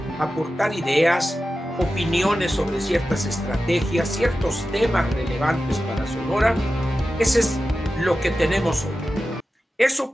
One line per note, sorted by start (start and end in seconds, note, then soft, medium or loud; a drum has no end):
0.08 0.78 F2 medium
0.08 0.79 C3 medium
0.08 0.79 F3 medium
0.08 0.36 A5 medium
0.80 1.82 F2 medium
0.80 1.82 C3 medium
0.80 1.81 F3 medium
0.80 0.96 G5 medium
0.98 1.11 D5 medium
1.11 1.25 G5 medium
1.28 1.41 D5 medium
1.43 1.56 G5 medium
1.51 1.73 G3 medium
1.51 1.75 A3 medium
1.56 1.77 B3 medium
1.56 1.78 C4 medium
1.56 1.83 F5 medium
1.63 1.79 D4 medium
1.63 1.81 E4 medium
1.69 1.82 F4 medium
1.69 1.83 G4 medium
1.74 1.85 A4 medium
1.74 1.81 B4 medium
1.79 2.22 G1 medium
1.79 2.25 G2 loud
1.79 5.23 G3 medium
1.79 2.25 G3 medium
1.79 5.24 D4 medium
1.79 5.24 B4 medium
1.79 1.87 C5 medium
1.79 kick medium
1.79 crash loud
2.08 ride medium
2.23 2.52 D3 medium
2.23 2.52 D4 medium
2.23 snare loud
2.23 ride medium
2.52 2.92 G1 medium
2.52 2.95 G2 medium
2.52 2.95 G3 loud
2.52 kick loud
2.52 ride medium
2.67 ride loud
2.94 3.10 C2 loud
2.94 3.11 C3 medium
2.94 3.11 C4 loud
2.94 kick loud
2.94 ride medium
3.10 3.52 G1 loud
3.10 3.54 G2 medium
3.10 3.54 G3 loud
3.10 snare loud
3.10 ride medium
3.38 ride medium
3.54 3.80 A#1 loud
3.54 3.81 A#2 medium
3.54 3.81 A#3 loud
3.54 kick medium
3.54 ride medium
3.82 4.22 G1 loud
3.82 4.24 G2 medium
3.82 4.25 G3 loud
3.82 kick loud
3.82 ride medium
3.97 snare loud
3.97 ride loud
4.25 4.40 F1 loud
4.25 4.40 F2 medium
4.25 4.41 F3 loud
4.25 kick loud
4.25 ride medium
4.41 4.81 G1 medium
4.41 4.84 G2 medium
4.41 4.85 G3 medium
4.41 kick loud
4.41 ride loud
4.69 ride medium
4.84 5.10 A#1 loud
4.84 5.11 A#2 loud
4.84 5.11 A#3 loud
4.84 snare loud
4.84 ride loud
5.12 5.26 C#2 medium
5.12 5.27 C#3 medium
5.12 5.28 C#4 loud
5.12 kick loud
5.12 ride medium
5.26 5.67 C2 medium
5.26 5.71 C3 loud
5.26 8.69 G3 medium
5.26 8.69 C4 medium
5.26 5.71 C4 medium
5.26 8.69 C5 medium
5.26 kick loud
5.26 ride loud
5.54 ride medium
5.70 5.96 G2 loud
5.70 5.97 G3 medium
5.70 5.98 G4 medium
5.70 snare loud
5.70 ride loud
5.97 6.38 C2 medium
5.97 6.40 C3 medium
5.97 6.41 C4 loud
5.97 kick loud
5.97 ride medium
6.13 ride loud
6.40 6.55 F2 medium
6.40 6.57 F3 medium
6.40 6.57 F4 medium
6.40 kick loud
6.40 ride medium
6.56 6.97 C2 loud
6.56 6.99 C3 medium
6.56 7.00 C4 loud
6.56 snare loud
6.56 ride medium
6.83 ride medium
6.99 7.25 D#2 loud
6.99 7.26 D#3 loud
6.99 7.27 D#4 loud
6.99 kick loud
6.99 ride medium
7.26 7.67 C2 loud
7.26 7.69 C3 medium
7.26 7.70 C4 loud
7.26 kick loud
7.26 ride medium
7.42 snare loud
7.42 ride loud
7.69 7.85 D#2 loud
7.69 7.85 D#3 loud
7.69 7.86 D#4 medium
7.69 kick loud
7.69 ride medium
7.85 8.11 G2 medium
7.85 8.12 G3 medium
7.85 8.13 G4 medium
7.85 kick loud
7.85 ride loud
8.13 8.54 A#1 medium
8.13 8.56 A#2 medium
8.13 8.55 A#3 loud
8.13 ride medium
8.30 snare medium
8.44 snare medium
8.57 8.72 A#2 medium
8.57 8.72 A#3 medium
8.57 8.73 A#4 medium
8.57 snare loud
8.65 snare medium
8.72 9.01 G2 loud
8.72 9.13 G2 medium
8.72 9.13 D3 medium
8.72 kick medium
8.72 ride medium
8.99 9.07 D2 medium
8.99 9.17 A4 medium
8.99 ride medium
9.08 9.14 D2 medium
9.08 kick medium
9.16 9.40 G2 medium
9.16 9.40 B2 medium
9.16 9.40 E3 medium
9.16 9.32 B4 medium
9.16 snare loud
9.16 ride medium
9.32 9.40 D5 medium